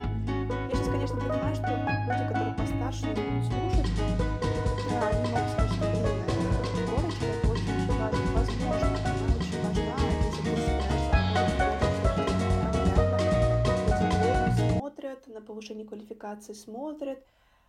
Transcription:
0.03 G#1
0.27 B3 C#4 F#4
0.50 B3 C#4 F#4 B4
0.72 G#1 B3 C#4 F#4 B4
0.80 B4
0.86 G#1 B4
0.94 B4
1.03 B4
1.10 B4
1.17 B3 C#4 F#4 B4
1.30 B3 C#4 D#5
1.34 F#4
1.43 G#1
1.64 B3 C#4 F#5
1.68 D#4
1.87 G#1 G#5
2.10 B3 C#4 D#4 F#5
2.34 B3 C#4 E4 F#5
2.58 G#1 B3 C#4 D#4
2.70 G#1
3.03 B3 C#4 D#4
3.16 B3 C#4 G#4
3.27 A#1
3.50 G#1 B3 C#4 F#4
3.73 G#1, kick, closed hi-hat
3.84 cross-stick, high conga
3.96 B3 D#4 G#4, closed hi-hat
4.08 closed hi-hat, high conga
4.19 B3 D#4 B4, kick, closed hi-hat
4.42 G#1 B3 D#4 A#4 B4, cross-stick, closed hi-hat, low conga
4.51 B4, closed hi-hat
4.56 G#1 B4, high conga
4.65 B4, kick, closed hi-hat
4.72 B4
4.78 B4, cross-stick
4.86 B3 D#4 G#4 B4, closed hi-hat, high conga
5.01 B3 D#4 G#4 D#5, closed hi-hat
5.12 G#1, kick, closed hi-hat
5.24 cross-stick
5.36 B3 D#4 G#4 F#5, closed hi-hat, low conga
5.48 closed hi-hat
5.58 G#1 E5, kick, closed hi-hat
5.71 cross-stick, high conga
5.81 B3 E4 G#4 D#5, closed hi-hat
5.94 closed hi-hat, high conga
6.04 B3 E4 G#4 C#5, kick, closed hi-hat
6.28 G#1 B3 E4 B4, cross-stick, closed hi-hat, low conga
6.36 B4, high conga
6.40 G#1, closed hi-hat
6.44 B4
6.51 B4, kick, closed hi-hat
6.59 B4
6.64 B4, cross-stick
6.74 B3 E4 A#4 B4, closed hi-hat, high conga
6.82 B4
6.86 B3 E4 G#4, closed hi-hat
6.97 G#1, kick, closed hi-hat
7.09 cross-stick
7.20 B3 E4 A#4, closed hi-hat, low conga
7.32 closed hi-hat
7.44 G#1, kick, closed hi-hat
7.55 cross-stick, high conga
7.67 B3 C#4 F#4, closed hi-hat
7.78 closed hi-hat, high conga
7.89 B3 C#4 F#4 B4, kick, closed hi-hat
8.12 G#1 B3 C#4 F#4 B4, cross-stick, closed hi-hat, low conga
8.25 G#1, closed hi-hat, high conga
8.37 kick, closed hi-hat
8.48 cross-stick
8.59 B3 C#4 D#4, closed hi-hat, high conga
8.71 B3 C#4 F#4 D#5, closed hi-hat
8.82 G#1 E5, kick, closed hi-hat
8.95 cross-stick
9.05 B3 C#4 F#4 F#5, closed hi-hat, low conga
9.17 closed hi-hat
9.28 D#2, kick, closed hi-hat
9.40 cross-stick, high conga
9.52 A#3 D#4 F#4, closed hi-hat
9.63 closed hi-hat, high conga
9.75 A#3 D#4 G#4, kick, closed hi-hat
9.98 D#2 A#3 D#4 G#4, cross-stick, closed hi-hat, low conga
10.09 D#2, closed hi-hat, high conga
10.21 kick, closed hi-hat
10.33 cross-stick
10.43 A#3 D#4 F#4, closed hi-hat, high conga
10.56 A#3 D#4 F#4, closed hi-hat
10.67 C#2 F#5, kick, closed hi-hat
10.80 cross-stick
10.89 A#3 D#4 G#4 B4, closed hi-hat, low conga
11.02 closed hi-hat
11.12 F#2 E5 G#5, kick, crash
11.35 A#3 C#4 F#4 D#5 F#5, cross-stick, closed hi-hat
11.46 C#2 A#3 C#4 F#4, closed hi-hat, high conga
11.59 C#5 F#5, kick, closed hi-hat
11.79 F#2 A#3 C#4 G#4 B4 D#5, cross-stick, closed hi-hat, low conga
11.94 closed hi-hat
12.04 C#5 E5, kick, closed hi-hat
12.11 E5
12.16 A#3 C#4 G#4 E5, high conga
12.27 F#2 E5, cross-stick, closed hi-hat
12.34 E5
12.39 A#3 C#4 F#4 E5, closed hi-hat
12.50 E5, kick, closed hi-hat
12.57 E5
12.63 C#2 E5, high conga
12.73 A#3 C#4 F#4 E5, closed hi-hat, low conga
12.79 E5
12.85 F#2, closed hi-hat, high conga
12.95 F#2 A#4 D#5, kick, closed hi-hat
13.05 D#5
13.13 D#5
13.19 A#3 D#4 F#4 D#5, cross-stick, closed hi-hat
13.27 D#5, closed hi-hat
13.32 A#1 A#3 D#4 F#4 D#5, high conga
13.42 D#5, kick, closed hi-hat
13.50 D#5
13.65 F#2 A#3 D#4 F#4 B4 D#5, cross-stick, closed hi-hat, low conga
13.76 closed hi-hat
13.87 D#5 F#5, kick, closed hi-hat
13.98 A#3 D#4 G#4 F#5, high conga
14.04 F#5
14.11 F#2 F#5, cross-stick, closed hi-hat
14.20 A#3 D#4 F#4 F#5, closed hi-hat
14.28 F#5
14.34 F#5, kick, closed hi-hat
14.42 F#5
14.47 A#1, high conga
14.57 A#3 D#4 G#4, closed hi-hat
14.69 F#2, closed hi-hat, high conga

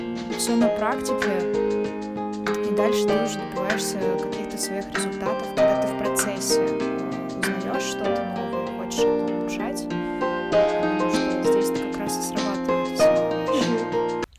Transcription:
Already playing: A#2 A#3 F4 A#4
0.00 F3
0.16 snare
0.30 G#4, snare
0.47 A#4, snare
0.61 G#2 G#4 D#5, kick, shaker
0.78 shaker
0.92 C4, shaker
1.08 C5, shaker
1.22 G#3, finger snap, shaker
1.39 shaker
1.53 D#4 A#4, kick, shaker
1.70 shaker
1.84 G#2, kick, shaker
2.02 shaker
2.16 G#4, kick
2.33 shaker
2.46 G#3, finger snap, shaker
2.63 shaker
2.77 G#4 C5
2.95 shaker
3.08 D#3 G4 D5, kick, shaker
3.25 shaker
3.39 A#3
3.56 C5, shaker
3.70 G3, finger snap, shaker
3.88 shaker
4.01 D4 A#4, kick, shaker
4.18 shaker
4.32 D#3, kick, shaker
4.50 shaker
4.63 G4, shaker
4.81 shaker
4.94 G3, finger snap, shaker
5.12 shaker
5.26 G4 C5, kick
5.43 shaker
5.56 C3 C4 G4 A#4 D#5, kick, shaker
5.60 D#5
5.75 shaker
5.88 A#3
6.05 C5, shaker
6.19 G3, finger snap, shaker
6.36 shaker
6.50 D#4 A#4, kick
6.67 shaker
6.80 C3, kick, shaker
6.98 shaker
7.11 G4, kick, shaker
7.29 shaker
7.43 G3, finger snap, shaker
7.60 shaker
7.74 G4 C5
7.91 shaker
8.03 G2 A#3 G4 D5
8.07 F5
8.36 A#3
8.53 C5
8.67 F3
8.97 D4 A#4
9.27 G2
9.60 G4
9.90 F3
10.21 G4 C5
10.51 F3 D#4 G#4 C5 D#5 F5, kick, crash
10.69 shaker
10.83 D#4
10.99 C5, shaker
11.13 C4, snare, tambourine, shaker
11.30 shaker
11.44 C4 A#4, kick
11.61 shaker
11.75 F3, kick, shaker
11.93 shaker
12.07 G#4, kick
12.23 shaker
12.37 C4, snare, tambourine, shaker
12.54 shaker
12.68 G#4 C5
12.85 shaker
12.98 A#2 D#4 F4 A#4 D#5 F5, kick, shaker
13.16 shaker
13.31 D#4
13.46 C5, shaker
13.61 F3, snare, tambourine, shaker
13.78 shaker
13.92 A#3 A#4, kick
14.09 shaker

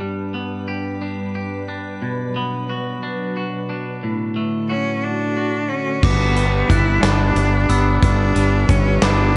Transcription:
Already playing: G2 G3 B3 D4 G4 B4
0.01 G3
0.34 B3
0.68 G4
1.01 D4
1.35 G4
1.68 D4
2.02 B2 F#3
2.36 B3
2.69 F#4
3.03 D4
3.37 F#4
3.70 D4
4.03 A2 D3 A3 F#4
4.36 A3
4.69 C#4 F#4
5.03 D4
5.37 F#4
5.68 C#4
6.02 G1 G2 B3 G4 B4 B5 D6, kick, crash
6.36 G3, closed hi-hat
6.68 G1 D4 E4 F#6, kick, closed hi-hat
7.01 G1 B3 D4, snare, closed hi-hat
7.35 G1, closed hi-hat
7.69 G1 B3 E6, closed hi-hat
8.02 G1 G2 D4, kick, closed hi-hat
8.35 G1 G3, closed hi-hat
8.69 G1 C#4, kick, closed hi-hat
9.02 G1 B3 D4 D6, snare, closed hi-hat

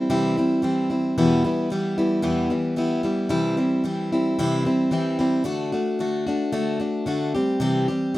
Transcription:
0.10 C3 E3 G3 C4 E4
0.37 G3 C4 E4
0.62 E3 G3 C4 E4
0.90 G3 C4 E4
1.18 E2 B2 E3 G3 B3 E4
1.44 E3 G3 B3 E4
1.70 E3 G3 B3 E4
1.98 E3 G3 B3 E4
2.22 E2 B2 E3 G3 B3 E4
2.50 E3 G3 B3 E4
2.76 E3 G3 B3 E4
3.03 E3 G3 B3 E4
3.29 C3 E3 G3 C4 E4
3.57 G3 C4 E4
3.84 E3 G3 C4 E4
4.12 G3 C4 E4
4.39 C3 E3 G3 C4 E4
4.65 G3 C4 E4
4.91 E3 G3 C4 E4
5.19 G3 C4 E4
5.44 D3 A3 D4 F#4
5.72 A3 D4 F#4
5.99 D3 A3 D4 F#4
6.27 A3 D4 F#4
6.52 D3 A3 D4 F#4
6.80 A3 D4 F#4
7.06 D3 A3 D4 F#4
7.35 G3 C4 G4
7.60 C3 E3 G3 C4 G4
7.88 G3 C4 G4
8.14 E3

